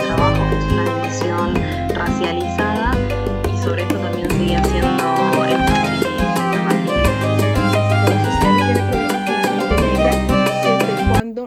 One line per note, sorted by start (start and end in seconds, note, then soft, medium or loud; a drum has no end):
0.00 0.18 G3 soft
0.00 0.18 C4 soft
0.00 0.17 G4 soft
0.00 0.17 C5 medium
0.00 0.17 D#5 medium
0.10 0.17 A#1 medium
0.18 0.67 G#1 medium
0.18 0.51 D#3 medium
0.18 0.52 G#3 medium
0.18 0.35 C4 medium
0.18 0.52 C4 medium
0.18 0.53 G#4 medium
0.18 0.35 D5 medium
0.18 high bongo medium
0.35 0.68 D#4 medium
0.35 1.36 C5 medium
0.35 high bongo soft
0.35 claves medium
0.52 0.69 D#3 soft
0.52 0.69 G#3 soft
0.52 0.69 C4 medium
0.52 0.67 G#4 medium
0.52 high bongo medium
0.68 1.35 G#2 medium
0.68 0.85 G#3 medium
0.68 0.85 C4 medium
0.68 0.85 G#4 medium
0.68 0.86 G#4 medium
0.68 high bongo soft
0.85 1.03 C4 medium
0.85 muted steel-string acoustic guitar stroke soft
0.85 high bongo medium
1.03 1.20 G#3 soft
1.03 1.20 C4 soft
1.03 1.37 D#4 medium
1.03 1.20 G#4 soft
1.03 claves medium
1.20 1.37 D#3 medium
1.20 1.38 G#3 medium
1.20 1.38 C4 medium
1.20 1.36 G#4 medium
1.20 high bongo medium
1.20 low bongo medium
1.38 1.54 G#3 soft
1.38 1.55 C4 soft
1.38 1.55 G#4 soft
1.38 1.72 C5 medium
1.38 high bongo soft
1.47 1.55 D#2 medium
1.54 2.05 F1 medium
1.54 1.89 C3 medium
1.54 1.88 D#3 medium
1.54 1.89 G#3 medium
1.54 1.89 C4 medium
1.54 1.90 F4 medium
1.54 high bongo medium
1.54 claves medium
1.72 1.89 F4 medium
1.89 2.06 D#3 medium
1.89 2.07 G#3 soft
1.89 2.06 C4 medium
1.89 2.06 D#4 medium
1.89 2.05 F4 medium
1.89 high bongo medium
2.06 2.73 F2 medium
2.06 2.23 D#3 soft
2.06 2.23 G#3 medium
2.06 2.40 C4 medium
2.06 2.24 C4 medium
2.06 2.23 F4 medium
2.24 muted steel-string acoustic guitar stroke medium
2.24 high bongo medium
2.24 claves medium
2.40 2.59 G#3 soft
2.40 2.59 C4 soft
2.40 2.74 F4 medium
2.40 2.58 F4 soft
2.58 2.75 C3 medium
2.58 2.76 D#3 medium
2.58 2.76 G#3 medium
2.58 2.76 C4 medium
2.58 2.75 F4 medium
2.58 high bongo medium
2.58 low bongo medium
2.58 claves medium
2.75 2.92 G#3 soft
2.75 2.93 C4 soft
2.75 2.93 F4 soft
2.75 2.92 B4 medium
2.85 2.92 C2 medium
2.93 3.42 G1 medium
2.93 3.26 G3 medium
2.93 3.10 B3 medium
2.93 3.27 B3 medium
2.93 3.28 F4 medium
2.93 high bongo medium
3.10 3.43 D4 medium
3.10 high bongo soft
3.10 claves medium
3.27 3.44 G3 soft
3.27 3.45 B3 medium
3.27 3.43 F4 soft
3.27 high bongo medium
3.44 4.10 G2 medium
3.44 3.62 B3 soft
3.44 3.61 F4 medium
3.44 high bongo loud
3.62 3.78 B3 medium
3.62 muted steel-string acoustic guitar stroke medium
3.67 high bongo medium
3.78 3.96 B3 soft
3.78 4.12 D4 medium
3.78 3.95 F4 soft
3.78 claves medium
3.90 low bongo loud
3.96 4.12 G3 medium
3.96 4.13 B3 medium
3.96 4.13 F4 medium
4.13 4.31 B3 soft
4.13 4.30 F4 soft
4.13 4.30 C5 medium
4.13 low bongo medium
4.22 4.30 D2 medium
4.22 low bongo medium
4.30 4.79 C2 loud
4.30 4.64 C3 medium
4.30 4.63 D#3 medium
4.30 4.64 G3 medium
4.30 4.65 C4 medium
4.30 4.65 G4 medium
4.30 high bongo medium
4.30 claves medium
4.30 maracas medium
4.47 4.65 G4 medium
4.47 maracas soft
4.64 4.81 D#3 soft
4.64 4.82 G3 medium
4.64 4.81 C4 medium
4.64 4.82 D#4 medium
4.64 4.80 G4 medium
4.64 4.82 G#4 medium
4.64 high bongo medium
4.64 maracas medium
4.81 5.47 C3 medium
4.81 4.98 D#3 soft
4.81 4.98 G3 medium
4.81 4.98 C4 medium
4.81 5.15 C4 medium
4.81 5.03 F#4 medium
4.81 4.98 G4 medium
4.81 maracas soft
4.98 5.20 G4 medium
4.98 muted steel-string acoustic guitar stroke medium
4.98 high bongo medium
4.98 claves medium
4.98 maracas medium
5.16 5.32 G3 soft
5.16 5.32 C4 soft
5.16 5.32 G4 soft
5.16 5.49 G4 medium
5.16 5.38 C5 medium
5.16 maracas soft
5.32 5.49 C3 medium
5.32 5.49 D#3 medium
5.32 5.50 G3 medium
5.32 5.49 C4 medium
5.32 5.48 G4 medium
5.32 high bongo medium
5.32 low bongo medium
5.32 claves medium
5.32 maracas medium
5.36 5.53 D#5 medium
5.49 5.67 G3 soft
5.49 5.67 C4 soft
5.49 5.66 G4 soft
5.49 5.67 C5 medium
5.49 5.71 G5 loud
5.49 maracas soft
5.59 5.67 D#2 medium
5.66 6.16 F2 loud
5.66 6.01 C3 medium
5.66 5.99 D#3 medium
5.66 6.01 G#3 medium
5.66 5.84 C4 medium
5.66 6.01 C4 medium
5.66 6.02 F4 medium
5.66 5.85 G#5 loud
5.66 high bongo medium
5.66 maracas medium
5.84 6.18 D#4 medium
5.84 6.06 F5 medium
5.84 high bongo soft
5.84 claves medium
5.84 maracas soft
6.01 6.18 D#3 medium
6.01 6.18 G#3 medium
6.01 6.17 C4 medium
6.01 6.17 F4 medium
6.01 high bongo medium
6.01 maracas medium
6.05 6.21 C5 medium
6.18 6.35 D#3 soft
6.18 6.84 F3 medium
6.18 6.35 G#3 medium
6.18 6.35 C4 medium
6.18 6.35 F4 medium
6.18 6.41 G#4 medium
6.18 high bongo soft
6.18 maracas soft
6.36 6.52 C4 medium
6.36 6.72 G4 medium
6.36 muted steel-string acoustic guitar stroke medium
6.36 high bongo medium
6.36 maracas medium
6.52 6.69 G#3 soft
6.52 6.70 C4 soft
6.52 6.86 D#4 medium
6.52 6.69 F4 medium
6.52 claves medium
6.52 maracas soft
6.69 6.86 C3 medium
6.69 6.86 D#3 medium
6.69 6.87 G#3 medium
6.69 6.87 C4 medium
6.69 6.86 F4 medium
6.69 high bongo medium
6.69 low bongo medium
6.69 maracas medium
6.87 7.05 G#3 soft
6.87 7.04 C4 soft
6.87 7.04 F4 soft
6.87 7.21 C5 medium
6.87 7.09 D5 medium
6.87 high bongo soft
6.87 maracas soft
6.96 7.04 C2 medium
7.04 7.53 G#2 loud
7.04 7.38 D#3 medium
7.04 7.38 C4 medium
7.04 7.39 D#4 medium
7.04 7.39 G#4 medium
7.04 7.25 C5 medium
7.04 high bongo medium
7.04 claves medium
7.04 maracas medium
7.21 7.38 G4 medium
7.21 7.43 D#5 medium
7.21 maracas soft
7.38 7.55 G3 medium
7.38 7.56 C4 medium
7.38 7.55 D#4 medium
7.38 7.56 D#4 medium
7.38 7.55 G#4 medium
7.38 7.56 D5 medium
7.38 high bongo medium
7.38 maracas medium
7.55 8.21 G#2 medium
7.55 7.72 G3 medium
7.55 7.89 C4 medium
7.55 7.72 C4 medium
7.55 7.73 D#4 medium
7.55 7.73 G#4 medium
7.55 7.76 F5 loud
7.55 maracas soft
7.72 7.93 D#5 medium
7.72 muted steel-string acoustic guitar stroke medium
7.72 high bongo medium
7.72 claves medium
7.72 maracas medium
7.90 8.06 C4 soft
7.90 8.07 D#4 soft
7.90 8.23 G4 medium
7.90 8.07 G#4 medium
7.90 8.12 F5 medium
7.90 maracas soft
8.06 8.23 D#3 medium
8.06 8.23 G3 medium
8.06 8.24 C4 medium
8.06 8.24 D#4 medium
8.06 8.22 G#4 medium
8.06 high bongo medium
8.06 low bongo medium
8.06 claves medium
8.06 maracas medium
8.10 8.25 G5 medium
8.24 8.42 C4 soft
8.24 8.41 D#4 soft
8.24 8.40 G#4 soft
8.24 8.41 B4 medium
8.24 8.46 A#5 loud
8.24 maracas soft
8.33 8.41 D#2 medium
8.41 8.90 G2 loud
8.41 8.75 B2 medium
8.41 8.75 D3 medium
8.41 8.75 G3 medium
8.41 8.58 B3 medium
8.41 8.76 B3 medium
8.41 8.76 G4 medium
8.41 8.62 B5 loud
8.41 high bongo medium
8.41 maracas medium
8.58 8.92 D4 medium
8.58 8.80 G#5 medium
8.58 high bongo soft
8.58 claves medium
8.58 maracas soft
8.75 8.92 D3 medium
8.75 8.93 G3 medium
8.75 8.93 B3 medium
8.75 8.92 G4 medium
8.75 8.94 G5 medium
8.75 high bongo medium
8.75 maracas medium
8.92 9.09 D3 medium
8.92 9.58 G3 medium
8.92 9.10 G3 medium
8.92 9.10 B3 medium
8.92 9.09 G4 medium
8.92 9.15 F5 medium
8.92 high bongo soft
8.92 maracas soft
9.09 9.26 B3 medium
9.09 muted steel-string acoustic guitar stroke medium
9.09 high bongo medium
9.09 maracas medium
9.13 9.31 G5 medium
9.26 9.44 G3 soft
9.26 9.44 B3 soft
9.26 9.60 D4 medium
9.26 9.44 G4 soft
9.26 9.48 G#5 medium
9.26 claves medium
9.26 maracas soft
9.43 9.60 B2 medium
9.43 9.61 D3 medium
9.43 9.61 G3 medium
9.43 9.61 B3 medium
9.43 9.60 G4 medium
9.43 9.60 G5 medium
9.43 high bongo medium
9.43 low bongo medium
9.43 maracas medium
9.58 9.78 B3 soft
9.58 9.77 G4 soft
9.58 9.94 C5 medium
9.58 9.72 F5 medium
9.58 high bongo soft
9.58 maracas soft
9.63 9.78 G3 soft
9.70 9.77 D2 medium
9.70 9.83 D5 medium
9.78 10.27 C2 loud
9.78 10.11 C3 medium
9.78 10.11 D#3 medium
9.78 10.12 G3 medium
9.78 10.12 C4 medium
9.78 10.12 G4 medium
9.78 high bongo medium
9.78 claves medium
9.78 maracas medium
9.82 9.97 C5 medium
9.95 10.12 G4 medium
9.95 10.07 D#5 medium
9.95 maracas soft
10.12 10.29 D#3 medium
10.12 10.29 G3 medium
10.12 10.28 C4 medium
10.12 10.29 D#4 medium
10.12 10.28 G4 medium
10.12 high bongo medium
10.12 maracas medium
10.28 10.94 C3 medium
10.28 10.45 D#3 soft
10.28 10.45 G3 medium
10.28 10.62 C4 medium
10.28 10.46 C4 medium
10.28 10.46 G4 medium
10.28 10.51 D5 medium
10.28 maracas soft
10.46 10.67 D#5 loud
10.46 muted steel-string acoustic guitar stroke medium
10.46 high bongo medium
10.46 claves medium
10.46 maracas medium
10.63 10.80 G3 soft
10.63 10.80 C4 soft
10.63 10.96 G4 medium
10.63 10.80 G4 soft
10.63 10.85 D5 medium
10.63 maracas soft
10.80 10.97 C3 medium
10.80 10.97 D#3 medium
10.80 10.97 G3 medium
10.80 10.97 C4 medium
10.80 10.95 G4 medium
10.80 11.01 F5 medium
10.80 high bongo medium
10.80 low bongo medium
10.80 claves medium
10.80 maracas medium
10.96 11.15 G3 soft
10.96 11.14 C4 soft
10.96 11.14 G4 medium
10.96 11.14 C5 medium
10.96 11.18 G5 loud
10.96 maracas soft
11.06 11.13 G2 medium
11.14 11.20 G#1 loud
11.14 11.20 D#3 medium
11.14 11.20 G#3 medium
11.14 11.20 C4 medium
11.14 11.20 G#4 medium
11.14 11.20 G#5 loud
11.14 high bongo medium
11.14 maracas medium